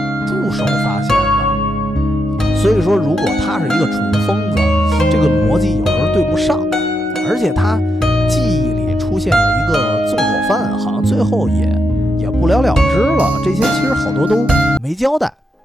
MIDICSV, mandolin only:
0, 0, Header, 1, 2, 480
1, 0, Start_track
1, 0, Key_signature, -5, "major"
1, 0, Tempo, 865551
1, 1322, Time_signature, 4, 2, 24, 8
1, 8193, End_track
2, 0, Start_track
2, 0, Title_t, "Mandolin"
2, 0, Program_c, 0, 25
2, 0, Note_on_c, 0, 77, 74
2, 325, Note_on_c, 0, 75, 49
2, 340, Note_off_c, 0, 77, 0
2, 363, Note_off_c, 0, 75, 0
2, 373, Note_on_c, 0, 77, 74
2, 607, Note_on_c, 0, 73, 84
2, 615, Note_off_c, 0, 77, 0
2, 1329, Note_off_c, 0, 73, 0
2, 1331, Note_on_c, 0, 75, 76
2, 1746, Note_off_c, 0, 75, 0
2, 1762, Note_on_c, 0, 80, 64
2, 1801, Note_off_c, 0, 80, 0
2, 1811, Note_on_c, 0, 78, 76
2, 2050, Note_off_c, 0, 78, 0
2, 2052, Note_on_c, 0, 77, 74
2, 2271, Note_off_c, 0, 77, 0
2, 2292, Note_on_c, 0, 75, 80
2, 2531, Note_off_c, 0, 75, 0
2, 2533, Note_on_c, 0, 73, 81
2, 2724, Note_off_c, 0, 73, 0
2, 2726, Note_on_c, 0, 70, 52
2, 2763, Note_off_c, 0, 70, 0
2, 2772, Note_on_c, 0, 72, 76
2, 3104, Note_off_c, 0, 72, 0
2, 3251, Note_on_c, 0, 75, 81
2, 3729, Note_on_c, 0, 78, 86
2, 3740, Note_off_c, 0, 75, 0
2, 3949, Note_off_c, 0, 78, 0
2, 3969, Note_on_c, 0, 78, 80
2, 4422, Note_off_c, 0, 78, 0
2, 4446, Note_on_c, 0, 75, 85
2, 5168, Note_on_c, 0, 77, 89
2, 5185, Note_off_c, 0, 75, 0
2, 5401, Note_on_c, 0, 75, 85
2, 5411, Note_off_c, 0, 77, 0
2, 5646, Note_on_c, 0, 80, 78
2, 5648, Note_off_c, 0, 75, 0
2, 6580, Note_off_c, 0, 80, 0
2, 7077, Note_on_c, 0, 73, 77
2, 7559, Note_on_c, 0, 77, 79
2, 7573, Note_off_c, 0, 73, 0
2, 8017, Note_off_c, 0, 77, 0
2, 8039, Note_on_c, 0, 77, 83
2, 8193, Note_off_c, 0, 77, 0
2, 8193, End_track
0, 0, End_of_file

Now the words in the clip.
助手发现的。所以说，如果他是一个纯疯子，这个逻辑有时候对不上，而且他记忆里出现了一个纵火犯，好像最后也。也不了了之了，这些其实好多都没交代，